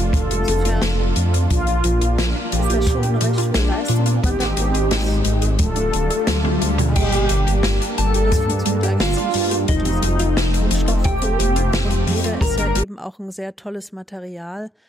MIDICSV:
0, 0, Header, 1, 8, 480
1, 0, Start_track
1, 0, Tempo, 681818
1, 1058, Time_signature, 4, 2, 24, 8
1, 9040, End_track
2, 0, Start_track
2, 0, Title_t, "Synth bell"
2, 0, Program_c, 0, 98
2, 4899, Note_on_c, 0, 79, 93
2, 5522, Note_off_c, 0, 79, 0
2, 5618, Note_on_c, 0, 81, 96
2, 6242, Note_off_c, 0, 81, 0
2, 6338, Note_on_c, 0, 77, 88
2, 6743, Note_off_c, 0, 77, 0
2, 6818, Note_on_c, 0, 75, 91
2, 7682, Note_off_c, 0, 75, 0
2, 7778, Note_on_c, 0, 79, 92
2, 8642, Note_off_c, 0, 79, 0
2, 8737, Note_on_c, 0, 82, 95
2, 9040, Note_off_c, 0, 82, 0
2, 9040, End_track
3, 0, Start_track
3, 0, Title_t, "Analog polysynth"
3, 0, Program_c, 1, 90
3, 98, Note_on_c, 1, 69, 98
3, 962, Note_off_c, 1, 69, 0
3, 1058, Note_on_c, 1, 65, 110
3, 1682, Note_off_c, 1, 65, 0
3, 1778, Note_on_c, 1, 67, 103
3, 2402, Note_off_c, 1, 67, 0
3, 2499, Note_on_c, 1, 62, 97
3, 2903, Note_off_c, 1, 62, 0
3, 2978, Note_on_c, 1, 67, 105
3, 3842, Note_off_c, 1, 67, 0
3, 3938, Note_on_c, 1, 69, 107
3, 4802, Note_off_c, 1, 69, 0
3, 4898, Note_on_c, 1, 67, 110
3, 5522, Note_off_c, 1, 67, 0
3, 5618, Note_on_c, 1, 69, 103
3, 6242, Note_off_c, 1, 69, 0
3, 6339, Note_on_c, 1, 65, 94
3, 6743, Note_off_c, 1, 65, 0
3, 6818, Note_on_c, 1, 63, 112
3, 7682, Note_off_c, 1, 63, 0
3, 7778, Note_on_c, 1, 67, 105
3, 8642, Note_off_c, 1, 67, 0
3, 8738, Note_on_c, 1, 70, 110
3, 9040, Note_off_c, 1, 70, 0
3, 9040, End_track
4, 0, Start_track
4, 0, Title_t, "Synth arpeggio sound"
4, 0, Program_c, 2, 84
4, 0, Note_on_c, 2, 65, 79
4, 75, Note_off_c, 2, 65, 0
4, 98, Note_on_c, 2, 53, 82
4, 195, Note_off_c, 2, 53, 0
4, 218, Note_on_c, 2, 60, 72
4, 315, Note_off_c, 2, 60, 0
4, 338, Note_on_c, 2, 53, 102
4, 452, Note_off_c, 2, 53, 0
4, 458, Note_on_c, 2, 65, 106
4, 555, Note_off_c, 2, 65, 0
4, 579, Note_on_c, 2, 53, 100
4, 675, Note_off_c, 2, 53, 0
4, 699, Note_on_c, 2, 60, 79
4, 796, Note_off_c, 2, 60, 0
4, 818, Note_on_c, 2, 53, 76
4, 876, Note_off_c, 2, 53, 0
4, 938, Note_on_c, 2, 65, 76
4, 1035, Note_off_c, 2, 65, 0
4, 1058, Note_on_c, 2, 53, 84
4, 1155, Note_off_c, 2, 53, 0
4, 1178, Note_on_c, 2, 62, 75
4, 1275, Note_off_c, 2, 62, 0
4, 1299, Note_on_c, 2, 53, 92
4, 1412, Note_off_c, 2, 53, 0
4, 1418, Note_on_c, 2, 65, 100
4, 1515, Note_off_c, 2, 65, 0
4, 1537, Note_on_c, 2, 53, 105
4, 1635, Note_off_c, 2, 53, 0
4, 1657, Note_on_c, 2, 62, 71
4, 1755, Note_off_c, 2, 62, 0
4, 1778, Note_on_c, 2, 53, 76
4, 1836, Note_off_c, 2, 53, 0
4, 1898, Note_on_c, 2, 65, 78
4, 1995, Note_off_c, 2, 65, 0
4, 2018, Note_on_c, 2, 53, 82
4, 2115, Note_off_c, 2, 53, 0
4, 2139, Note_on_c, 2, 62, 77
4, 2235, Note_off_c, 2, 62, 0
4, 2258, Note_on_c, 2, 53, 107
4, 2372, Note_off_c, 2, 53, 0
4, 2378, Note_on_c, 2, 65, 109
4, 2475, Note_off_c, 2, 65, 0
4, 2498, Note_on_c, 2, 53, 99
4, 2595, Note_off_c, 2, 53, 0
4, 2619, Note_on_c, 2, 62, 80
4, 2715, Note_off_c, 2, 62, 0
4, 2738, Note_on_c, 2, 53, 79
4, 2796, Note_off_c, 2, 53, 0
4, 2858, Note_on_c, 2, 65, 79
4, 2955, Note_off_c, 2, 65, 0
4, 2978, Note_on_c, 2, 56, 85
4, 3075, Note_off_c, 2, 56, 0
4, 3099, Note_on_c, 2, 63, 74
4, 3195, Note_off_c, 2, 63, 0
4, 3218, Note_on_c, 2, 56, 96
4, 3332, Note_off_c, 2, 56, 0
4, 3338, Note_on_c, 2, 68, 97
4, 3435, Note_off_c, 2, 68, 0
4, 3458, Note_on_c, 2, 56, 102
4, 3555, Note_off_c, 2, 56, 0
4, 3578, Note_on_c, 2, 63, 71
4, 3675, Note_off_c, 2, 63, 0
4, 3698, Note_on_c, 2, 56, 77
4, 3756, Note_off_c, 2, 56, 0
4, 3818, Note_on_c, 2, 68, 78
4, 3915, Note_off_c, 2, 68, 0
4, 3938, Note_on_c, 2, 53, 82
4, 4035, Note_off_c, 2, 53, 0
4, 4058, Note_on_c, 2, 62, 74
4, 4155, Note_off_c, 2, 62, 0
4, 4178, Note_on_c, 2, 62, 76
4, 4236, Note_off_c, 2, 62, 0
4, 4297, Note_on_c, 2, 69, 105
4, 4395, Note_off_c, 2, 69, 0
4, 4417, Note_on_c, 2, 65, 82
4, 4532, Note_off_c, 2, 65, 0
4, 4537, Note_on_c, 2, 62, 80
4, 4596, Note_off_c, 2, 62, 0
4, 4658, Note_on_c, 2, 65, 76
4, 4755, Note_off_c, 2, 65, 0
4, 4777, Note_on_c, 2, 53, 79
4, 4875, Note_off_c, 2, 53, 0
4, 4897, Note_on_c, 2, 55, 88
4, 4995, Note_off_c, 2, 55, 0
4, 5017, Note_on_c, 2, 62, 78
4, 5115, Note_off_c, 2, 62, 0
4, 5137, Note_on_c, 2, 55, 103
4, 5251, Note_off_c, 2, 55, 0
4, 5258, Note_on_c, 2, 67, 101
4, 5355, Note_off_c, 2, 67, 0
4, 5378, Note_on_c, 2, 55, 98
4, 5475, Note_off_c, 2, 55, 0
4, 5498, Note_on_c, 2, 62, 75
4, 5595, Note_off_c, 2, 62, 0
4, 5618, Note_on_c, 2, 55, 77
4, 5676, Note_off_c, 2, 55, 0
4, 5738, Note_on_c, 2, 67, 79
4, 5835, Note_off_c, 2, 67, 0
4, 5858, Note_on_c, 2, 55, 83
4, 5955, Note_off_c, 2, 55, 0
4, 5978, Note_on_c, 2, 62, 75
4, 6075, Note_off_c, 2, 62, 0
4, 6098, Note_on_c, 2, 55, 104
4, 6212, Note_off_c, 2, 55, 0
4, 6218, Note_on_c, 2, 67, 107
4, 6315, Note_off_c, 2, 67, 0
4, 6338, Note_on_c, 2, 55, 100
4, 6435, Note_off_c, 2, 55, 0
4, 6457, Note_on_c, 2, 62, 81
4, 6555, Note_off_c, 2, 62, 0
4, 6577, Note_on_c, 2, 55, 78
4, 6636, Note_off_c, 2, 55, 0
4, 6697, Note_on_c, 2, 67, 83
4, 6795, Note_off_c, 2, 67, 0
4, 6819, Note_on_c, 2, 53, 84
4, 6915, Note_off_c, 2, 53, 0
4, 6938, Note_on_c, 2, 60, 79
4, 7035, Note_off_c, 2, 60, 0
4, 7059, Note_on_c, 2, 53, 98
4, 7173, Note_off_c, 2, 53, 0
4, 7179, Note_on_c, 2, 65, 102
4, 7275, Note_off_c, 2, 65, 0
4, 7299, Note_on_c, 2, 53, 98
4, 7396, Note_off_c, 2, 53, 0
4, 7418, Note_on_c, 2, 60, 72
4, 7515, Note_off_c, 2, 60, 0
4, 7539, Note_on_c, 2, 53, 77
4, 7597, Note_off_c, 2, 53, 0
4, 7659, Note_on_c, 2, 65, 75
4, 7755, Note_off_c, 2, 65, 0
4, 7779, Note_on_c, 2, 53, 85
4, 7875, Note_off_c, 2, 53, 0
4, 7899, Note_on_c, 2, 60, 76
4, 7996, Note_off_c, 2, 60, 0
4, 8019, Note_on_c, 2, 53, 104
4, 8132, Note_off_c, 2, 53, 0
4, 8139, Note_on_c, 2, 65, 108
4, 8235, Note_off_c, 2, 65, 0
4, 8259, Note_on_c, 2, 53, 97
4, 8356, Note_off_c, 2, 53, 0
4, 8379, Note_on_c, 2, 60, 83
4, 8476, Note_off_c, 2, 60, 0
4, 8499, Note_on_c, 2, 53, 79
4, 8556, Note_off_c, 2, 53, 0
4, 8619, Note_on_c, 2, 65, 76
4, 8715, Note_off_c, 2, 65, 0
4, 8739, Note_on_c, 2, 55, 85
4, 8835, Note_off_c, 2, 55, 0
4, 8859, Note_on_c, 2, 62, 78
4, 8956, Note_off_c, 2, 62, 0
4, 8979, Note_on_c, 2, 55, 99
4, 9040, Note_off_c, 2, 55, 0
4, 9040, End_track
5, 0, Start_track
5, 0, Title_t, "Analog synth pad"
5, 0, Program_c, 3, 89
5, 0, Note_on_c, 3, 57, 79
5, 0, Note_on_c, 3, 62, 71
5, 0, Note_on_c, 3, 65, 87
5, 1030, Note_off_c, 3, 57, 0
5, 1058, Note_on_c, 3, 58, 77
5, 2950, Note_off_c, 3, 62, 0
5, 2950, Note_off_c, 3, 65, 0
5, 2959, Note_off_c, 3, 58, 0
5, 2978, Note_on_c, 3, 56, 78
5, 2978, Note_on_c, 3, 60, 70
5, 2978, Note_on_c, 3, 63, 86
5, 3928, Note_off_c, 3, 56, 0
5, 3928, Note_off_c, 3, 60, 0
5, 3928, Note_off_c, 3, 63, 0
5, 3939, Note_on_c, 3, 57, 79
5, 3939, Note_on_c, 3, 62, 68
5, 3939, Note_on_c, 3, 65, 86
5, 4889, Note_off_c, 3, 57, 0
5, 4889, Note_off_c, 3, 62, 0
5, 4889, Note_off_c, 3, 65, 0
5, 4898, Note_on_c, 3, 55, 78
5, 4899, Note_on_c, 3, 58, 76
5, 4899, Note_on_c, 3, 62, 92
5, 6799, Note_off_c, 3, 55, 0
5, 6799, Note_off_c, 3, 58, 0
5, 6799, Note_off_c, 3, 62, 0
5, 6819, Note_on_c, 3, 53, 83
5, 6819, Note_on_c, 3, 57, 75
5, 6819, Note_on_c, 3, 60, 89
5, 8719, Note_off_c, 3, 53, 0
5, 8719, Note_off_c, 3, 57, 0
5, 8719, Note_off_c, 3, 60, 0
5, 8737, Note_on_c, 3, 58, 74
5, 8737, Note_on_c, 3, 62, 90
5, 8738, Note_on_c, 3, 55, 80
5, 9040, Note_off_c, 3, 55, 0
5, 9040, Note_off_c, 3, 58, 0
5, 9040, Note_off_c, 3, 62, 0
5, 9040, End_track
6, 0, Start_track
6, 0, Title_t, "Detuned saw bass"
6, 0, Program_c, 4, 39
6, 0, Note_on_c, 4, 29, 95
6, 85, Note_off_c, 4, 29, 0
6, 92, Note_on_c, 4, 29, 98
6, 309, Note_off_c, 4, 29, 0
6, 337, Note_on_c, 4, 29, 101
6, 552, Note_off_c, 4, 29, 0
6, 577, Note_on_c, 4, 29, 100
6, 792, Note_off_c, 4, 29, 0
6, 817, Note_on_c, 4, 41, 83
6, 1032, Note_off_c, 4, 41, 0
6, 1060, Note_on_c, 4, 34, 92
6, 1273, Note_off_c, 4, 34, 0
6, 1297, Note_on_c, 4, 34, 103
6, 1405, Note_off_c, 4, 34, 0
6, 1418, Note_on_c, 4, 34, 91
6, 1525, Note_off_c, 4, 34, 0
6, 1538, Note_on_c, 4, 34, 98
6, 1645, Note_off_c, 4, 34, 0
6, 1777, Note_on_c, 4, 34, 92
6, 1885, Note_off_c, 4, 34, 0
6, 1897, Note_on_c, 4, 34, 80
6, 2005, Note_off_c, 4, 34, 0
6, 2017, Note_on_c, 4, 46, 97
6, 2232, Note_off_c, 4, 46, 0
6, 2257, Note_on_c, 4, 46, 86
6, 2472, Note_off_c, 4, 46, 0
6, 2497, Note_on_c, 4, 34, 84
6, 2605, Note_off_c, 4, 34, 0
6, 2737, Note_on_c, 4, 46, 94
6, 2952, Note_off_c, 4, 46, 0
6, 2981, Note_on_c, 4, 32, 91
6, 3194, Note_off_c, 4, 32, 0
6, 3217, Note_on_c, 4, 32, 98
6, 3325, Note_off_c, 4, 32, 0
6, 3337, Note_on_c, 4, 32, 81
6, 3445, Note_off_c, 4, 32, 0
6, 3458, Note_on_c, 4, 32, 88
6, 3672, Note_off_c, 4, 32, 0
6, 3698, Note_on_c, 4, 32, 85
6, 3805, Note_off_c, 4, 32, 0
6, 3818, Note_on_c, 4, 32, 91
6, 3925, Note_off_c, 4, 32, 0
6, 3938, Note_on_c, 4, 26, 80
6, 4152, Note_off_c, 4, 26, 0
6, 4178, Note_on_c, 4, 26, 96
6, 4285, Note_off_c, 4, 26, 0
6, 4418, Note_on_c, 4, 38, 89
6, 4633, Note_off_c, 4, 38, 0
6, 4658, Note_on_c, 4, 38, 83
6, 4873, Note_off_c, 4, 38, 0
6, 4900, Note_on_c, 4, 31, 99
6, 5114, Note_off_c, 4, 31, 0
6, 5138, Note_on_c, 4, 31, 101
6, 5245, Note_off_c, 4, 31, 0
6, 5258, Note_on_c, 4, 31, 93
6, 5365, Note_off_c, 4, 31, 0
6, 5378, Note_on_c, 4, 31, 100
6, 5485, Note_off_c, 4, 31, 0
6, 5618, Note_on_c, 4, 31, 91
6, 5725, Note_off_c, 4, 31, 0
6, 5739, Note_on_c, 4, 31, 85
6, 5845, Note_off_c, 4, 31, 0
6, 5857, Note_on_c, 4, 43, 96
6, 6072, Note_off_c, 4, 43, 0
6, 6098, Note_on_c, 4, 43, 87
6, 6312, Note_off_c, 4, 43, 0
6, 6338, Note_on_c, 4, 31, 86
6, 6445, Note_off_c, 4, 31, 0
6, 6578, Note_on_c, 4, 43, 98
6, 6792, Note_off_c, 4, 43, 0
6, 6819, Note_on_c, 4, 29, 90
6, 7033, Note_off_c, 4, 29, 0
6, 7058, Note_on_c, 4, 29, 96
6, 7165, Note_off_c, 4, 29, 0
6, 7178, Note_on_c, 4, 29, 79
6, 7285, Note_off_c, 4, 29, 0
6, 7298, Note_on_c, 4, 29, 86
6, 7512, Note_off_c, 4, 29, 0
6, 7538, Note_on_c, 4, 29, 90
6, 7645, Note_off_c, 4, 29, 0
6, 7658, Note_on_c, 4, 29, 95
6, 7765, Note_off_c, 4, 29, 0
6, 7780, Note_on_c, 4, 29, 97
6, 7993, Note_off_c, 4, 29, 0
6, 8018, Note_on_c, 4, 29, 99
6, 8232, Note_off_c, 4, 29, 0
6, 8258, Note_on_c, 4, 29, 99
6, 8472, Note_off_c, 4, 29, 0
6, 8498, Note_on_c, 4, 41, 84
6, 8712, Note_off_c, 4, 41, 0
6, 8736, Note_on_c, 4, 31, 100
6, 8952, Note_off_c, 4, 31, 0
6, 8977, Note_on_c, 4, 31, 104
6, 9040, Note_off_c, 4, 31, 0
6, 9040, End_track
7, 0, Start_track
7, 0, Title_t, "Swell"
7, 0, Program_c, 5, 103
7, 3938, Note_on_c, 5, 60, 73
7, 4898, Note_off_c, 5, 60, 0
7, 9040, End_track
8, 0, Start_track
8, 0, Title_t, "Drums"
8, 92, Note_on_c, 9, 36, 115
8, 96, Note_on_c, 9, 42, 84
8, 162, Note_off_c, 9, 36, 0
8, 166, Note_off_c, 9, 42, 0
8, 217, Note_on_c, 9, 42, 57
8, 287, Note_off_c, 9, 42, 0
8, 337, Note_on_c, 9, 42, 86
8, 407, Note_off_c, 9, 42, 0
8, 459, Note_on_c, 9, 42, 61
8, 529, Note_off_c, 9, 42, 0
8, 574, Note_on_c, 9, 38, 112
8, 578, Note_on_c, 9, 42, 85
8, 644, Note_off_c, 9, 38, 0
8, 649, Note_off_c, 9, 42, 0
8, 816, Note_on_c, 9, 42, 82
8, 886, Note_off_c, 9, 42, 0
8, 943, Note_on_c, 9, 42, 67
8, 1014, Note_off_c, 9, 42, 0
8, 1059, Note_on_c, 9, 42, 82
8, 1060, Note_on_c, 9, 36, 105
8, 1129, Note_off_c, 9, 42, 0
8, 1130, Note_off_c, 9, 36, 0
8, 1174, Note_on_c, 9, 42, 51
8, 1245, Note_off_c, 9, 42, 0
8, 1294, Note_on_c, 9, 42, 91
8, 1364, Note_off_c, 9, 42, 0
8, 1418, Note_on_c, 9, 42, 64
8, 1488, Note_off_c, 9, 42, 0
8, 1538, Note_on_c, 9, 38, 121
8, 1538, Note_on_c, 9, 42, 92
8, 1608, Note_off_c, 9, 38, 0
8, 1609, Note_off_c, 9, 42, 0
8, 1775, Note_on_c, 9, 42, 86
8, 1845, Note_off_c, 9, 42, 0
8, 1899, Note_on_c, 9, 42, 66
8, 1970, Note_off_c, 9, 42, 0
8, 2017, Note_on_c, 9, 36, 117
8, 2018, Note_on_c, 9, 42, 87
8, 2088, Note_off_c, 9, 36, 0
8, 2089, Note_off_c, 9, 42, 0
8, 2133, Note_on_c, 9, 42, 54
8, 2203, Note_off_c, 9, 42, 0
8, 2257, Note_on_c, 9, 42, 92
8, 2328, Note_off_c, 9, 42, 0
8, 2380, Note_on_c, 9, 42, 70
8, 2450, Note_off_c, 9, 42, 0
8, 2494, Note_on_c, 9, 38, 100
8, 2495, Note_on_c, 9, 42, 86
8, 2565, Note_off_c, 9, 38, 0
8, 2565, Note_off_c, 9, 42, 0
8, 2733, Note_on_c, 9, 42, 84
8, 2803, Note_off_c, 9, 42, 0
8, 2857, Note_on_c, 9, 42, 66
8, 2927, Note_off_c, 9, 42, 0
8, 2982, Note_on_c, 9, 36, 106
8, 2983, Note_on_c, 9, 42, 89
8, 3052, Note_off_c, 9, 36, 0
8, 3054, Note_off_c, 9, 42, 0
8, 3097, Note_on_c, 9, 38, 36
8, 3099, Note_on_c, 9, 42, 50
8, 3167, Note_off_c, 9, 38, 0
8, 3169, Note_off_c, 9, 42, 0
8, 3216, Note_on_c, 9, 42, 94
8, 3287, Note_off_c, 9, 42, 0
8, 3341, Note_on_c, 9, 42, 58
8, 3412, Note_off_c, 9, 42, 0
8, 3456, Note_on_c, 9, 42, 88
8, 3459, Note_on_c, 9, 38, 99
8, 3527, Note_off_c, 9, 42, 0
8, 3530, Note_off_c, 9, 38, 0
8, 3693, Note_on_c, 9, 42, 85
8, 3763, Note_off_c, 9, 42, 0
8, 3814, Note_on_c, 9, 42, 65
8, 3885, Note_off_c, 9, 42, 0
8, 3933, Note_on_c, 9, 42, 95
8, 3938, Note_on_c, 9, 36, 120
8, 4004, Note_off_c, 9, 42, 0
8, 4009, Note_off_c, 9, 36, 0
8, 4053, Note_on_c, 9, 42, 55
8, 4124, Note_off_c, 9, 42, 0
8, 4177, Note_on_c, 9, 42, 84
8, 4248, Note_off_c, 9, 42, 0
8, 4297, Note_on_c, 9, 42, 66
8, 4368, Note_off_c, 9, 42, 0
8, 4414, Note_on_c, 9, 38, 121
8, 4414, Note_on_c, 9, 42, 93
8, 4422, Note_on_c, 9, 48, 56
8, 4485, Note_off_c, 9, 38, 0
8, 4485, Note_off_c, 9, 42, 0
8, 4493, Note_off_c, 9, 48, 0
8, 4537, Note_on_c, 9, 48, 56
8, 4608, Note_off_c, 9, 48, 0
8, 4657, Note_on_c, 9, 42, 81
8, 4728, Note_off_c, 9, 42, 0
8, 4775, Note_on_c, 9, 45, 77
8, 4780, Note_on_c, 9, 42, 66
8, 4846, Note_off_c, 9, 45, 0
8, 4851, Note_off_c, 9, 42, 0
8, 4898, Note_on_c, 9, 42, 84
8, 4899, Note_on_c, 9, 49, 112
8, 4900, Note_on_c, 9, 36, 105
8, 4968, Note_off_c, 9, 42, 0
8, 4970, Note_off_c, 9, 49, 0
8, 4971, Note_off_c, 9, 36, 0
8, 5014, Note_on_c, 9, 42, 62
8, 5084, Note_off_c, 9, 42, 0
8, 5133, Note_on_c, 9, 42, 100
8, 5203, Note_off_c, 9, 42, 0
8, 5263, Note_on_c, 9, 42, 57
8, 5333, Note_off_c, 9, 42, 0
8, 5373, Note_on_c, 9, 38, 114
8, 5379, Note_on_c, 9, 42, 78
8, 5443, Note_off_c, 9, 38, 0
8, 5449, Note_off_c, 9, 42, 0
8, 5502, Note_on_c, 9, 42, 58
8, 5573, Note_off_c, 9, 42, 0
8, 5616, Note_on_c, 9, 42, 91
8, 5687, Note_off_c, 9, 42, 0
8, 5732, Note_on_c, 9, 42, 57
8, 5802, Note_off_c, 9, 42, 0
8, 5855, Note_on_c, 9, 42, 77
8, 5857, Note_on_c, 9, 36, 124
8, 5926, Note_off_c, 9, 42, 0
8, 5927, Note_off_c, 9, 36, 0
8, 5981, Note_on_c, 9, 42, 55
8, 6051, Note_off_c, 9, 42, 0
8, 6094, Note_on_c, 9, 42, 99
8, 6164, Note_off_c, 9, 42, 0
8, 6217, Note_on_c, 9, 42, 55
8, 6288, Note_off_c, 9, 42, 0
8, 6337, Note_on_c, 9, 38, 118
8, 6337, Note_on_c, 9, 42, 76
8, 6407, Note_off_c, 9, 42, 0
8, 6408, Note_off_c, 9, 38, 0
8, 6461, Note_on_c, 9, 42, 50
8, 6531, Note_off_c, 9, 42, 0
8, 6573, Note_on_c, 9, 46, 95
8, 6644, Note_off_c, 9, 46, 0
8, 6696, Note_on_c, 9, 42, 59
8, 6766, Note_off_c, 9, 42, 0
8, 6815, Note_on_c, 9, 42, 82
8, 6819, Note_on_c, 9, 36, 111
8, 6885, Note_off_c, 9, 42, 0
8, 6890, Note_off_c, 9, 36, 0
8, 6936, Note_on_c, 9, 42, 58
8, 7006, Note_off_c, 9, 42, 0
8, 7057, Note_on_c, 9, 42, 106
8, 7128, Note_off_c, 9, 42, 0
8, 7176, Note_on_c, 9, 42, 58
8, 7246, Note_off_c, 9, 42, 0
8, 7300, Note_on_c, 9, 38, 111
8, 7303, Note_on_c, 9, 42, 78
8, 7370, Note_off_c, 9, 38, 0
8, 7373, Note_off_c, 9, 42, 0
8, 7420, Note_on_c, 9, 42, 59
8, 7490, Note_off_c, 9, 42, 0
8, 7538, Note_on_c, 9, 42, 105
8, 7609, Note_off_c, 9, 42, 0
8, 7657, Note_on_c, 9, 42, 59
8, 7727, Note_off_c, 9, 42, 0
8, 7774, Note_on_c, 9, 42, 74
8, 7780, Note_on_c, 9, 36, 127
8, 7844, Note_off_c, 9, 42, 0
8, 7850, Note_off_c, 9, 36, 0
8, 7897, Note_on_c, 9, 42, 62
8, 7967, Note_off_c, 9, 42, 0
8, 8024, Note_on_c, 9, 42, 99
8, 8094, Note_off_c, 9, 42, 0
8, 8138, Note_on_c, 9, 42, 62
8, 8209, Note_off_c, 9, 42, 0
8, 8260, Note_on_c, 9, 42, 75
8, 8262, Note_on_c, 9, 38, 121
8, 8330, Note_off_c, 9, 42, 0
8, 8332, Note_off_c, 9, 38, 0
8, 8381, Note_on_c, 9, 42, 60
8, 8451, Note_off_c, 9, 42, 0
8, 8500, Note_on_c, 9, 46, 90
8, 8570, Note_off_c, 9, 46, 0
8, 8617, Note_on_c, 9, 42, 64
8, 8688, Note_off_c, 9, 42, 0
8, 8736, Note_on_c, 9, 36, 126
8, 8744, Note_on_c, 9, 42, 88
8, 8807, Note_off_c, 9, 36, 0
8, 8815, Note_off_c, 9, 42, 0
8, 8853, Note_on_c, 9, 42, 61
8, 8923, Note_off_c, 9, 42, 0
8, 8978, Note_on_c, 9, 42, 101
8, 9040, Note_off_c, 9, 42, 0
8, 9040, End_track
0, 0, End_of_file